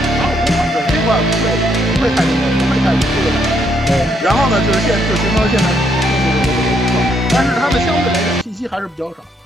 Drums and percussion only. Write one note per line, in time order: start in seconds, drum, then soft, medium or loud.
0.04 ride medium
0.47 snare loud
0.47 ride medium
0.89 kick loud
0.89 ride medium
1.32 ride medium
1.74 ride medium
1.96 kick loud
2.17 snare loud
2.17 ride medium
2.60 ride medium
3.02 kick loud
3.02 ride loud
3.44 ride medium
3.87 snare loud
3.87 ride loud
4.30 kick loud
4.30 ride medium
4.73 ride loud
5.16 ride medium
5.37 kick loud
5.58 snare loud
5.58 ride loud
6.02 ride medium
6.44 kick loud
6.44 ride loud
6.88 ride medium
7.30 snare loud
7.30 ride loud
7.72 kick loud
7.72 ride medium
8.14 ride medium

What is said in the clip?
法老空嘛，对这块不会不会太那个不会太亏待大家的。对，然后呢，就是现就形成了现在共和国的这个状态，但是它的相对来讲信息还是比较少，